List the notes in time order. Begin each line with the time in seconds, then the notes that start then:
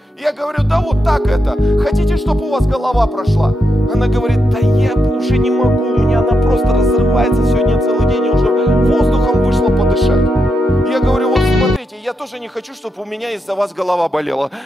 0.57 G#1 B3 D#4 F#4 G#4 D#5
0.91 G#1
1.25 G#1
1.58 G#1
1.92 G#1
2.26 G#1
2.59 G#1
2.93 G#1
3.27 G#1 A#4
3.61 G#1
3.94 G#1
4.28 G#1
4.62 G#1
4.96 G#1
5.29 G#1
5.63 G#1
5.97 F#1
6.31 F#1
6.64 F#1
6.98 F#1
7.32 F#1
7.65 F#1
7.99 F#1
8.33 F#1
8.66 F#1
9.00 F#1
9.34 F#1
9.68 F#1
10.01 F#1
10.35 F#1
10.69 F#1
11.02 F#1
11.36 G#1 D#3 F#3 G#3 B3 F#4
11.69 G#1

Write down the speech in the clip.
Я говорю, да вот так это. Хотите, чтобы у вас голова прошла? Она говорит, да я уже не могу, у меня она просто разрывается сегодня целый день, я уже воздухом вышла подышать. Я говорю, вот смотрите, я тоже не хочу, чтобы у меня из-за вас голова болела.